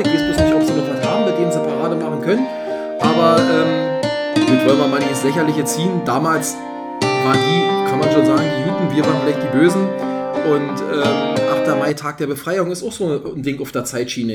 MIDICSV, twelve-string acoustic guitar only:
0, 0, Header, 1, 2, 480
1, 0, Start_track
1, 0, Key_signature, -3, "major"
1, 0, Tempo, 666667
1, 726, Time_signature, 3, 2, 24, 8
1, 8567, End_track
2, 0, Start_track
2, 0, Title_t, "Twelve-string acoustic guitar"
2, 0, Program_c, 0, 25
2, 0, Note_on_c, 0, 53, 47
2, 0, Note_on_c, 0, 58, 47
2, 0, Note_on_c, 0, 67, 49
2, 231, Note_off_c, 0, 53, 0
2, 234, Note_on_c, 0, 53, 51
2, 240, Note_off_c, 0, 58, 0
2, 243, Note_on_c, 0, 58, 57
2, 250, Note_off_c, 0, 67, 0
2, 252, Note_on_c, 0, 63, 54
2, 259, Note_on_c, 0, 67, 58
2, 471, Note_off_c, 0, 67, 0
2, 479, Note_on_c, 0, 67, 45
2, 480, Note_off_c, 0, 53, 0
2, 484, Note_off_c, 0, 58, 0
2, 485, Note_off_c, 0, 63, 0
2, 493, Note_on_c, 0, 63, 40
2, 505, Note_on_c, 0, 58, 38
2, 723, Note_off_c, 0, 67, 0
2, 724, Note_on_c, 0, 51, 70
2, 726, Note_off_c, 0, 58, 0
2, 730, Note_off_c, 0, 63, 0
2, 732, Note_on_c, 0, 53, 69
2, 735, Note_on_c, 0, 58, 73
2, 738, Note_on_c, 0, 63, 71
2, 744, Note_on_c, 0, 67, 77
2, 1201, Note_off_c, 0, 53, 0
2, 1204, Note_on_c, 0, 53, 43
2, 1205, Note_off_c, 0, 51, 0
2, 1210, Note_off_c, 0, 58, 0
2, 1212, Note_off_c, 0, 63, 0
2, 1213, Note_on_c, 0, 58, 51
2, 1215, Note_off_c, 0, 67, 0
2, 1220, Note_on_c, 0, 63, 54
2, 1228, Note_on_c, 0, 67, 55
2, 1683, Note_off_c, 0, 53, 0
2, 1686, Note_on_c, 0, 53, 60
2, 1693, Note_off_c, 0, 58, 0
2, 1693, Note_off_c, 0, 63, 0
2, 1696, Note_on_c, 0, 58, 61
2, 1697, Note_off_c, 0, 67, 0
2, 1705, Note_on_c, 0, 63, 65
2, 1710, Note_on_c, 0, 67, 68
2, 1913, Note_off_c, 0, 67, 0
2, 1921, Note_on_c, 0, 67, 49
2, 1926, Note_off_c, 0, 53, 0
2, 1927, Note_off_c, 0, 63, 0
2, 1931, Note_off_c, 0, 58, 0
2, 1936, Note_on_c, 0, 63, 50
2, 1947, Note_on_c, 0, 58, 42
2, 2155, Note_on_c, 0, 46, 73
2, 2156, Note_on_c, 0, 50, 75
2, 2162, Note_off_c, 0, 58, 0
2, 2163, Note_off_c, 0, 63, 0
2, 2163, Note_on_c, 0, 53, 79
2, 2164, Note_off_c, 0, 67, 0
2, 2165, Note_on_c, 0, 60, 74
2, 2165, Note_on_c, 0, 62, 77
2, 2170, Note_on_c, 0, 70, 82
2, 2632, Note_off_c, 0, 53, 0
2, 2641, Note_off_c, 0, 46, 0
2, 2641, Note_off_c, 0, 50, 0
2, 2641, Note_on_c, 0, 53, 48
2, 2645, Note_off_c, 0, 60, 0
2, 2648, Note_on_c, 0, 60, 46
2, 2649, Note_off_c, 0, 70, 0
2, 2652, Note_off_c, 0, 62, 0
2, 2655, Note_on_c, 0, 62, 51
2, 2665, Note_on_c, 0, 70, 52
2, 3106, Note_off_c, 0, 53, 0
2, 3115, Note_on_c, 0, 53, 58
2, 3124, Note_off_c, 0, 60, 0
2, 3127, Note_on_c, 0, 60, 50
2, 3133, Note_off_c, 0, 62, 0
2, 3135, Note_on_c, 0, 62, 63
2, 3136, Note_off_c, 0, 70, 0
2, 3144, Note_on_c, 0, 70, 60
2, 3601, Note_off_c, 0, 53, 0
2, 3610, Note_on_c, 0, 46, 73
2, 3613, Note_on_c, 0, 50, 74
2, 3616, Note_off_c, 0, 70, 0
2, 3617, Note_off_c, 0, 60, 0
2, 3618, Note_on_c, 0, 53, 77
2, 3620, Note_off_c, 0, 62, 0
2, 3620, Note_on_c, 0, 60, 76
2, 3623, Note_on_c, 0, 62, 80
2, 3627, Note_on_c, 0, 70, 82
2, 4076, Note_off_c, 0, 53, 0
2, 4084, Note_on_c, 0, 53, 45
2, 4089, Note_off_c, 0, 46, 0
2, 4090, Note_off_c, 0, 50, 0
2, 4091, Note_off_c, 0, 60, 0
2, 4094, Note_on_c, 0, 60, 49
2, 4097, Note_off_c, 0, 70, 0
2, 4100, Note_off_c, 0, 62, 0
2, 4103, Note_on_c, 0, 62, 52
2, 4109, Note_on_c, 0, 70, 56
2, 4552, Note_off_c, 0, 53, 0
2, 4561, Note_on_c, 0, 53, 56
2, 4567, Note_off_c, 0, 60, 0
2, 4570, Note_on_c, 0, 60, 54
2, 4575, Note_off_c, 0, 62, 0
2, 4577, Note_off_c, 0, 70, 0
2, 4578, Note_on_c, 0, 62, 68
2, 4586, Note_on_c, 0, 70, 75
2, 5045, Note_off_c, 0, 53, 0
2, 5046, Note_on_c, 0, 48, 67
2, 5052, Note_on_c, 0, 55, 64
2, 5056, Note_off_c, 0, 60, 0
2, 5056, Note_off_c, 0, 62, 0
2, 5057, Note_off_c, 0, 70, 0
2, 5058, Note_on_c, 0, 62, 71
2, 5059, Note_on_c, 0, 60, 68
2, 5065, Note_on_c, 0, 67, 74
2, 5520, Note_off_c, 0, 55, 0
2, 5527, Note_off_c, 0, 48, 0
2, 5528, Note_on_c, 0, 55, 45
2, 5533, Note_off_c, 0, 60, 0
2, 5533, Note_off_c, 0, 62, 0
2, 5536, Note_on_c, 0, 60, 50
2, 5537, Note_off_c, 0, 67, 0
2, 5544, Note_on_c, 0, 62, 53
2, 5551, Note_on_c, 0, 67, 54
2, 5754, Note_off_c, 0, 67, 0
2, 5762, Note_on_c, 0, 67, 39
2, 5768, Note_off_c, 0, 55, 0
2, 5772, Note_off_c, 0, 60, 0
2, 5776, Note_off_c, 0, 62, 0
2, 5788, Note_on_c, 0, 60, 36
2, 6002, Note_on_c, 0, 55, 53
2, 6005, Note_off_c, 0, 60, 0
2, 6005, Note_off_c, 0, 67, 0
2, 6013, Note_on_c, 0, 60, 55
2, 6019, Note_on_c, 0, 62, 57
2, 6026, Note_on_c, 0, 67, 64
2, 6243, Note_off_c, 0, 67, 0
2, 6245, Note_off_c, 0, 55, 0
2, 6251, Note_off_c, 0, 60, 0
2, 6252, Note_on_c, 0, 67, 44
2, 6254, Note_off_c, 0, 62, 0
2, 6261, Note_on_c, 0, 62, 41
2, 6275, Note_on_c, 0, 60, 38
2, 6490, Note_off_c, 0, 67, 0
2, 6491, Note_on_c, 0, 48, 67
2, 6495, Note_off_c, 0, 60, 0
2, 6495, Note_off_c, 0, 62, 0
2, 6497, Note_on_c, 0, 55, 69
2, 6504, Note_on_c, 0, 60, 72
2, 6505, Note_on_c, 0, 62, 76
2, 6508, Note_on_c, 0, 67, 84
2, 6957, Note_off_c, 0, 55, 0
2, 6966, Note_on_c, 0, 55, 46
2, 6970, Note_off_c, 0, 48, 0
2, 6971, Note_off_c, 0, 60, 0
2, 6974, Note_on_c, 0, 60, 47
2, 6977, Note_off_c, 0, 62, 0
2, 6978, Note_off_c, 0, 67, 0
2, 6984, Note_on_c, 0, 62, 51
2, 6991, Note_on_c, 0, 67, 52
2, 7197, Note_off_c, 0, 67, 0
2, 7205, Note_on_c, 0, 67, 49
2, 7207, Note_off_c, 0, 55, 0
2, 7211, Note_off_c, 0, 60, 0
2, 7213, Note_off_c, 0, 62, 0
2, 7221, Note_on_c, 0, 62, 43
2, 7230, Note_on_c, 0, 60, 45
2, 7440, Note_on_c, 0, 55, 61
2, 7441, Note_off_c, 0, 60, 0
2, 7446, Note_off_c, 0, 67, 0
2, 7450, Note_on_c, 0, 60, 69
2, 7452, Note_off_c, 0, 62, 0
2, 7460, Note_on_c, 0, 62, 73
2, 7465, Note_on_c, 0, 67, 76
2, 7923, Note_off_c, 0, 55, 0
2, 7924, Note_on_c, 0, 48, 73
2, 7928, Note_on_c, 0, 56, 73
2, 7931, Note_off_c, 0, 60, 0
2, 7933, Note_off_c, 0, 62, 0
2, 7934, Note_on_c, 0, 60, 83
2, 7936, Note_off_c, 0, 67, 0
2, 7939, Note_on_c, 0, 63, 73
2, 7941, Note_on_c, 0, 68, 86
2, 8394, Note_off_c, 0, 56, 0
2, 8403, Note_on_c, 0, 56, 51
2, 8405, Note_off_c, 0, 48, 0
2, 8409, Note_off_c, 0, 60, 0
2, 8412, Note_on_c, 0, 60, 54
2, 8413, Note_off_c, 0, 68, 0
2, 8426, Note_on_c, 0, 68, 54
2, 8567, Note_off_c, 0, 56, 0
2, 8567, Note_off_c, 0, 60, 0
2, 8567, Note_off_c, 0, 63, 0
2, 8567, Note_off_c, 0, 68, 0
2, 8567, End_track
0, 0, End_of_file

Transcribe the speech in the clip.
Ich weiß bloß nicht, ob sie noch was haben, mit dem sie Parade machen können. Aber ähm, gut, wollen wir mal nicht ins Lächerliche ziehen. Damals waren die, kann man schon sagen, die Juden, wir waren vielleicht die Bösen. Und ähm, 8. Mai, Tag der Befreiung, ist auch so ein Ding auf der Zeitschiene.